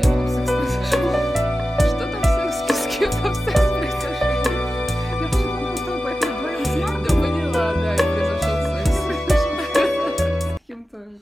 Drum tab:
HH |x-x-x-x-x-x-x-xx|x-x-x-x-x-x-x-xx|x-x-x-x-x-x-x-xx|
SD |----r--r----r---|----r--r----r---|----r--r----r---|
BD |o-------o-o-----|o-------o-------|o-------o-o-----|